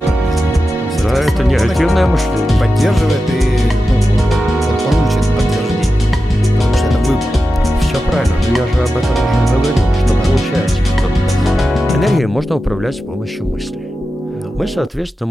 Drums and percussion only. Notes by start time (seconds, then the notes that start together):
0.07 kick, shaker
0.37 shaker
0.54 shaker
0.68 shaker
0.98 kick, shaker
1.15 shaker
1.28 kick, cross-stick, shaker
1.58 shaker
1.75 kick, shaker
1.88 shaker
2.06 kick
2.19 shaker
2.36 shaker
2.49 kick, open hi-hat, shaker
2.79 high conga, shaker
2.97 open hi-hat, shaker
3.10 open hi-hat, shaker
3.28 open hi-hat, low conga
3.41 shaker
3.58 open hi-hat, high conga, shaker
3.70 cross-stick, open hi-hat, shaker
3.88 open hi-hat
4.01 shaker
4.18 kick, open hi-hat, shaker
4.31 open hi-hat, shaker
4.48 open hi-hat, high conga
4.62 shaker
4.79 open hi-hat, shaker
4.92 kick, open hi-hat, shaker
5.22 high conga, shaker
5.39 open hi-hat, shaker
5.52 open hi-hat, shaker
5.69 open hi-hat, low conga
5.82 kick, shaker
6.00 open hi-hat, high conga, shaker
6.13 kick, cross-stick, open hi-hat, shaker
6.30 open hi-hat
6.44 shaker
6.60 kick, open hi-hat, shaker
6.73 open hi-hat, shaker
6.90 kick, open hi-hat, high conga
7.04 shaker
7.21 open hi-hat, shaker
7.34 kick, open hi-hat, shaker
7.64 high conga, shaker
7.82 open hi-hat, shaker
7.94 open hi-hat, shaker
8.12 open hi-hat, low conga
8.25 shaker
8.42 open hi-hat, high conga, shaker
8.55 cross-stick, open hi-hat, shaker
8.73 open hi-hat
8.86 shaker
9.03 kick, open hi-hat, shaker
9.16 open hi-hat, shaker
9.33 open hi-hat, high conga
9.47 shaker
9.64 open hi-hat, shaker
9.76 kick, open hi-hat, shaker
9.94 open hi-hat
10.06 high conga, shaker
10.24 open hi-hat, shaker
10.37 open hi-hat, shaker
10.55 open hi-hat, low conga
10.68 kick, shaker
10.85 open hi-hat, high conga, shaker
10.98 cross-stick, open hi-hat, shaker
11.15 open hi-hat
11.29 shaker
11.46 open hi-hat, shaker
11.59 open hi-hat, shaker
11.75 open hi-hat, high conga
11.89 high tom, shaker
12.07 open hi-hat, mid tom, shaker
12.50 shaker
12.67 open hi-hat
12.80 open hi-hat
12.97 open hi-hat
13.10 shaker
13.27 open hi-hat, shaker
13.41 open hi-hat, shaker
13.58 open hi-hat
13.71 shaker
13.89 open hi-hat, shaker
14.01 open hi-hat
14.18 open hi-hat
14.31 shaker
14.48 open hi-hat, shaker
14.61 open hi-hat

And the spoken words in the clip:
прогнозирует, то, Да, это негативное мышление. Поддерживает и, ну, он, он получит подтверждение, потому что это выбор. Все правильно, но я же об этом уже говорил, что да. получается, что энергией можно управлять с помощью мысли. Да. Мы, соответственно,